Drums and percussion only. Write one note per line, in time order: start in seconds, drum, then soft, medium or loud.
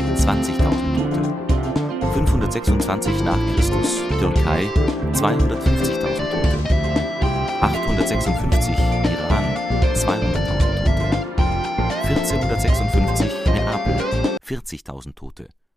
0.07 closed hi-hat medium
0.19 kick medium
0.19 closed hi-hat loud
0.34 snare soft
0.45 closed hi-hat medium
0.59 kick loud
0.59 closed hi-hat medium
0.72 snare loud
0.98 closed hi-hat medium
1.11 closed hi-hat soft
1.23 closed hi-hat medium
1.49 kick loud
1.49 snare soft
1.49 closed hi-hat medium
1.63 snare soft
1.63 closed hi-hat medium
1.76 snare loud
2.01 open hi-hat medium
2.15 closed hi-hat medium
2.27 kick loud
2.27 closed hi-hat medium
2.53 closed hi-hat medium
2.67 kick medium
2.67 closed hi-hat medium
2.80 snare loud
3.05 closed hi-hat medium
3.19 closed hi-hat soft
3.31 closed hi-hat medium
3.46 snare soft
3.57 kick medium
3.57 snare soft
3.57 closed hi-hat medium
3.71 closed hi-hat medium
3.84 snare loud
4.09 open hi-hat medium
4.23 closed hi-hat medium
4.36 kick loud
4.36 closed hi-hat loud
4.61 closed hi-hat medium
4.76 kick loud
4.76 closed hi-hat medium
4.88 snare loud
5.14 closed hi-hat medium
5.27 closed hi-hat medium
5.39 kick medium
5.39 closed hi-hat medium
5.54 snare soft
5.54 closed hi-hat soft
5.65 kick loud
5.65 snare soft
5.65 closed hi-hat medium
5.79 closed hi-hat medium
6.44 kick loud
6.44 crash loud
6.58 snare soft
6.58 closed hi-hat soft
6.69 kick medium
6.69 closed hi-hat medium
6.84 closed hi-hat medium
6.96 snare loud
7.22 kick medium
7.22 open hi-hat medium
7.36 closed hi-hat soft
7.48 closed hi-hat medium
7.63 snare soft
7.74 snare soft
7.74 closed hi-hat medium
7.88 snare soft
7.88 closed hi-hat medium
8.01 snare loud
8.26 closed hi-hat medium
8.40 closed hi-hat medium
8.52 kick loud
8.52 closed hi-hat loud
8.66 closed hi-hat soft
8.78 kick medium
8.78 closed hi-hat medium
8.92 closed hi-hat medium
9.05 snare loud
9.18 closed hi-hat soft
9.30 kick medium
9.30 open hi-hat medium
9.44 closed hi-hat soft
9.56 closed hi-hat medium
9.71 snare soft
9.82 kick loud
9.82 snare soft
9.82 closed hi-hat medium
9.96 snare soft
9.96 closed hi-hat medium
10.09 snare loud
10.34 closed hi-hat medium
10.48 closed hi-hat medium
10.60 kick loud
10.60 closed hi-hat medium
10.85 kick medium
10.85 closed hi-hat medium
11.00 closed hi-hat medium
11.12 snare loud
11.38 kick loud
11.38 open hi-hat medium
11.52 closed hi-hat medium
11.64 closed hi-hat medium
11.90 snare soft
11.90 closed hi-hat medium
12.03 closed hi-hat medium
12.16 snare loud
12.30 closed hi-hat soft
12.41 closed hi-hat medium
12.55 closed hi-hat medium
12.68 kick loud
12.68 closed hi-hat loud
12.81 closed hi-hat soft
12.93 kick medium
12.93 closed hi-hat medium
13.08 closed hi-hat medium
13.20 snare loud
13.46 kick medium
13.46 closed hi-hat medium
13.60 closed hi-hat soft
13.72 closed hi-hat medium
13.98 snare soft
13.98 closed hi-hat medium
14.11 snare soft
14.11 closed hi-hat medium
14.24 snare loud